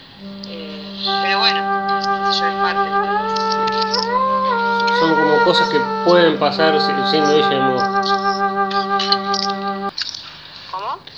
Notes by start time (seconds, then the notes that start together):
0.13 G3
1.07 G4
3.03 G#4
3.22 A4
3.98 C5
4.52 A#4
4.97 B4
5.09 A#4
5.22 B4
5.34 A#4
5.80 A#4
5.86 A4
6.58 G4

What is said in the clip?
Eh, pero bueno, yo es parte, ¿entendés? Son como cosas que pueden pasar si- siendo ella, digamos, ¿Cómo?